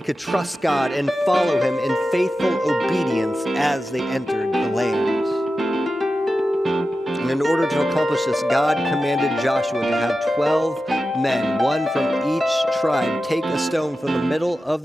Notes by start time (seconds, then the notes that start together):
0.01 muted clean electric guitar stroke
0.15 muted clean electric guitar stroke
0.27 F3 A#3 D4 A4
0.42 muted clean electric guitar stroke
0.54 muted clean electric guitar stroke
0.68 G3 D4 F4 A#4
0.79 G3 D4 F4 A#4
0.95 muted clean electric guitar stroke
1.07 D5, muted clean electric guitar stroke
1.21 muted clean electric guitar stroke
1.33 G3 D4 F4 A#4 D5
1.48 G3 D4 F4 A#4
1.60 C5, muted clean electric guitar stroke
1.73 muted clean electric guitar stroke
1.89 A#4
2.01 muted clean electric guitar stroke
2.13 muted clean electric guitar stroke
2.27 muted clean electric guitar stroke
2.39 G3 C4 E4 A#4 C5
2.55 muted clean electric guitar stroke
2.65 A#4, muted clean electric guitar stroke
2.80 G3 C4 E4 G4 A#4
2.92 G3 C4 E4 A#4
3.07 E4, muted clean electric guitar stroke
3.19 muted clean electric guitar stroke
3.34 muted clean electric guitar stroke
3.45 G3 C4 E4 A#4
3.61 G3 C4 E4 A#4
3.87 muted clean electric guitar stroke
3.99 G3 C4 E4 A#4
4.15 muted clean electric guitar stroke
4.26 G4, muted clean electric guitar stroke
4.41 muted clean electric guitar stroke
4.53 G3 C4 E4 G4 A#4
4.67 muted clean electric guitar stroke
4.79 F4, muted clean electric guitar stroke
4.93 A3 C4 E4 A4
5.05 A3 C4 E4 A4
5.20 muted clean electric guitar stroke
5.31 muted clean electric guitar stroke
5.47 muted clean electric guitar stroke
5.58 A3 C4 E4 F4 A4
5.73 A3 C4 E4 A4
5.86 F4, muted clean electric guitar stroke
6.00 G4, muted clean electric guitar stroke
6.27 A4, muted clean electric guitar stroke
6.38 muted clean electric guitar stroke
6.54 muted clean electric guitar stroke
6.65 F3 C4 D4 A4
6.80 muted clean electric guitar stroke
6.92 muted clean electric guitar stroke
7.06 F3 C4 D4 A4
7.18 F3 C4 D4 A4
7.33 muted clean electric guitar stroke
7.44 A#4, muted clean electric guitar stroke
7.60 D5, muted clean electric guitar stroke
7.71 F3 C4 D4 A4
7.80 C5
7.85 F3 C4 D4 A4
7.97 A#4, muted clean electric guitar stroke
8.13 C5, muted clean electric guitar stroke
8.33 D5
8.38 muted clean electric guitar stroke
8.50 F5, muted clean electric guitar stroke
8.65 G5, muted clean electric guitar stroke
8.76 F3 C4 D4 A4
8.85 A5
8.91 muted clean electric guitar stroke
9.02 G5, muted clean electric guitar stroke
9.18 A#3 D4 F4 A#4 F5
9.30 A#3 D4 F4 A#4
9.38 D5
9.44 muted clean electric guitar stroke
9.56 C5, muted clean electric guitar stroke
9.70 muted clean electric guitar stroke
9.74 D5
9.82 A#3 D4 F4 A#4
9.92 F5
9.97 A#3 D4 F4 A#4
10.09 D5, muted clean electric guitar stroke
10.24 C5, muted clean electric guitar stroke
10.46 A#4
10.51 muted clean electric guitar stroke
10.62 muted clean electric guitar stroke
10.77 muted clean electric guitar stroke
10.88 G3 C4 E4 A#4 G5
11.02 muted clean electric guitar stroke
11.14 muted clean electric guitar stroke
11.29 G3 C4 E4 A#4 E5
11.42 G3 C4 E4 A#4
11.56 G5, muted clean electric guitar stroke
11.69 E5, muted clean electric guitar stroke
11.84 D5, muted clean electric guitar stroke
11.95 G3 C4 E4 A#4
12.10 G3 C4 E4 A#4 C5
12.22 muted clean electric guitar stroke
12.38 E5, muted clean electric guitar stroke
12.64 C5, muted clean electric guitar stroke
12.75 muted clean electric guitar stroke
12.90 C5, muted clean electric guitar stroke
13.01 G3 C4 E4 A#4
13.16 muted clean electric guitar stroke
13.29 muted clean electric guitar stroke
13.43 F3 C4 E4 A4
13.54 F3 C4 E4 A4
13.69 muted clean electric guitar stroke
13.81 muted clean electric guitar stroke
13.94 muted clean electric guitar stroke
14.07 F3 C4 E4 A4
14.22 F3 C4 E4 A4
14.33 muted clean electric guitar stroke
14.49 muted clean electric guitar stroke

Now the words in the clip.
could trust God and follow Him in faithful obedience as they entered the land. And in order to accomplish this, God commanded Joshua to have 12 men, one from each tribe, take a stone from the middle of